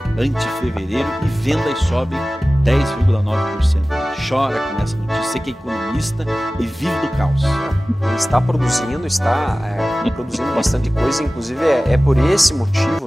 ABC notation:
X:1
M:2/4
L:1/8
Q:"Swing 16ths" 1/4=102
K:Amix
V:1 name="Accordion"
z [A,CEA] z [A,CEA] | z [A,CEA] z [A,CEA] | z [G,CEG] z [G,CEG] | z [A,DFA] z [A,DFA] |
z [A,CEA] z [A,CEA] | z [A,CEA] z [A,CEA] | z [G,CEG] z [G,CEG] | z [F,B,DF] z [F,B,DF] |
z [E,A,CE] z [E,A,CE] | z [E,A,CE] z [E,A,CE] | z [E,G,CE] z [E,G,CE] |]
V:2 name="Upright bass" clef=bass
A,,,2 E,,2 | A,,,2 E,,2 | C,,2 G,,2 | D,,2 A,,,2 |
A,,,2 E,,2 | A,,,2 E,,2 | C,,2 G,,2 | B,,,2 F,,2 |
A,,,2 E,,2 | A,,,2 E,,2 | C,,2 G,,2 |]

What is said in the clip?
ante fevereiro, e vendas sobem 10,9%, Danilo. Chora com essa notícia. Você que é economista e vive do caos. É, está produzindo, está é, produzindo bastante coisa. Inclusive, é, é, por esse motivo,